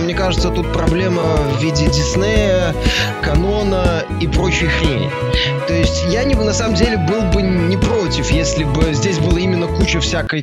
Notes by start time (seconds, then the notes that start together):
Already playing: A2 F#3 B3 D#4 E4 G#4 A4 B4 D#5
0.00 E4 A4 B4
0.12 B1 F#3 E4 G#4 A4 B4, open hi-hat
0.26 G#1, muted clean electric guitar stroke, closed hi-hat
0.37 A1 C#3 A3 E4 G#4 A4 B4 C#5 E5, kick, closed hi-hat
0.44 C#5
0.50 muted clean electric guitar stroke
0.62 A1 E4 G#4 B4 D#5, open hi-hat
0.74 E4 G#4 C#5, closed hi-hat
0.87 muted fingered electric bass stroke, muted clean electric guitar stroke, kick, snare, closed hi-hat
0.99 A2 E4 G#4 D#5
1.12 E4 G#4 A4 C#5, open hi-hat
1.25 G#2, muted clean electric guitar stroke, closed hi-hat
1.37 muted fingered electric bass stroke, muted clean electric guitar stroke, kick, closed hi-hat
1.49 A2 E4 G#4 D#5, snare
1.56 C#5
1.61 E4 G#4 B4 C#5, open hi-hat
1.74 E2, muted clean electric guitar stroke, closed hi-hat
1.86 C#2, muted clean electric guitar stroke, kick, snare, closed hi-hat
1.99 E4 G#4 C#5
2.11 G1 A3 E4 G#4 C#5, open hi-hat
2.24 muted clean electric guitar stroke, closed hi-hat
2.35 G#1 D#3 G#3 B3 D#4 F#4 A4 B4 C#5 D#5 F#5, kick, closed hi-hat
2.44 B4
2.48 muted clean electric guitar stroke
2.61 F#4 B4 F#5, open hi-hat
2.73 G#1 F#4 B4 D#5, closed hi-hat
2.86 muted clean electric guitar stroke, muted fingered electric bass stroke, kick, snare, closed hi-hat
2.98 G#2 F#4 B4 F#5
3.09 F#4 G#4 B4 D#5, open hi-hat
3.22 C#2, muted clean electric guitar stroke, closed hi-hat
3.34 B1, muted clean electric guitar stroke, kick, closed hi-hat
3.47 F#4 B4 F#5
3.59 G#1 F#4 G#4 B4 D#5, open hi-hat
3.72 muted clean electric guitar stroke, closed hi-hat
3.85 G#2 G#4 G#5, muted clean electric guitar stroke, kick, snare, closed hi-hat
3.97 F#4 B4 D#5
4.09 F#2 G#3 D#4 F#4 G#4 B4 D#5, open hi-hat
4.22 C2, muted clean electric guitar stroke, closed hi-hat
4.34 C#2 C#3 E3 B3 D#4 E4 G#4 B4 D#5 B5, kick, closed hi-hat
4.47 muted clean electric guitar stroke
4.59 C#2 G#3 B3 E4 B4 E5, open hi-hat
4.71 E3 G#3 D#4 E4 G#4 B4 D#5, closed hi-hat
4.84 G#3 B3 E4 B4 C#5, muted fingered electric bass stroke, muted clean electric guitar stroke, kick, snare, closed hi-hat
4.96 C#3 E4 B4 E5
5.09 G#3 C#4 E4 B4 C#5 D#5, open hi-hat
5.21 B2, muted clean electric guitar stroke, closed hi-hat
5.33 muted clean electric guitar stroke, muted fingered electric bass stroke, kick, closed hi-hat
5.45 C#3 G#3 C#4 E4 B4 C#5 E5
5.58 G#3 B3 E4 B4 C#5 D#5, open hi-hat
5.71 F#2, muted clean electric guitar stroke, closed hi-hat
5.83 E2, kick, snare, closed hi-hat
5.96 E4 B4 D#5
6.07 F#1 A2 F#3 B3 E4 F#4 A4 B4 A5, open hi-hat
6.21 muted clean electric guitar stroke, closed hi-hat
6.33 F#1 B3 E4 A4 C#5, kick, closed hi-hat
6.45 muted clean electric guitar stroke
6.58 B3 E4 B4 E5, open hi-hat
6.70 E2 E3 A3 B3 C#4 E4 A4, closed hi-hat
6.82 G#3 B3 E4 B4 F#5, muted clean electric guitar stroke, muted fingered electric bass stroke, kick, snare, closed hi-hat
6.95 F#2 B3 E4 B4
7.07 A3 B3 C#4 E4 G#4 A4 C#5 E5, open hi-hat
7.20 B1, muted clean electric guitar stroke, closed hi-hat
7.32 A1, muted clean electric guitar stroke, kick, closed hi-hat
7.45 A3 B3 C#4 E4 G#4 B4 C#5
7.51 C#5
7.57 G#2 G#3 B3 E4 A4 B4, open hi-hat
7.70 muted clean electric guitar stroke, closed hi-hat
7.81 F#2 E3 G#3 C#4 G#4, muted clean electric guitar stroke, kick, snare, closed hi-hat
7.93 B3 E4 A4
8.05 B1 F#3 B3 E4 G#4 A4 B4, open hi-hat
8.19 G#1, muted clean electric guitar stroke, closed hi-hat
8.30 A1 C#3 A3 E4 G#4 A4 B4 C#5 E5, kick, closed hi-hat
8.38 C#5
8.43 muted clean electric guitar stroke
8.56 A1 E4 G#4 A4 D#5, open hi-hat
8.68 E4 G#4 C#5, closed hi-hat
8.81 A4, muted fingered electric bass stroke, muted clean electric guitar stroke, kick, snare, closed hi-hat
8.94 A2 E4 G#4 D#5
9.06 E4 G#4 C#5, open hi-hat
9.18 G#2, muted clean electric guitar stroke, closed hi-hat
9.26 A4
9.30 G#4, muted fingered electric bass stroke, muted clean electric guitar stroke, kick, closed hi-hat
9.43 A2 E4 G#4 D#5
9.56 E4 G#4 A4 C#5, open hi-hat
9.68 E2, muted clean electric guitar stroke, closed hi-hat
9.80 C#2, muted clean electric guitar stroke, kick, snare, closed hi-hat
9.93 E4 G#4 C#5
10.05 G1 A3 E4 G#4 C#5, open hi-hat
10.18 muted clean electric guitar stroke, closed hi-hat